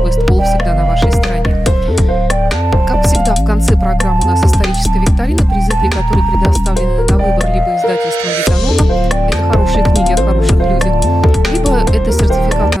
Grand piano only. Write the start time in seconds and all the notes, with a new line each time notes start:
Already playing: C5
0.17 A#4
0.38 D5
0.60 D#5
1.03 A#4
1.66 C5
1.88 A4
2.08 C5
2.30 D5
2.72 C5
2.93 D5
3.15 F5
6.76 C5
6.98 A#4
7.19 D5
7.41 D#5
7.84 A#4
8.47 C5
8.68 A4
8.89 C5
9.11 D5
9.53 C5
9.74 D5
9.96 F5
10.17 C5
10.38 A4
10.60 C5
10.81 D5
11.23 A4
11.87 C5
12.09 A#4
12.30 C5
12.51 D5